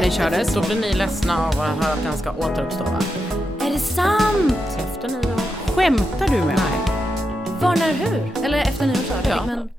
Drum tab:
HH |x-xxx-x-x-x-x-x-|x-xxx-x-x-x-x-x-|x-x-x-x-x-x-xxx-|x-x-x-x-x-x-xxx-|
SD |----o-------o---|----o-------o---|----o-------o---|----o-------o---|
BD |o--o--o-o-o-----|--------------o-|---o--o-o-o---o-|----------o---o-|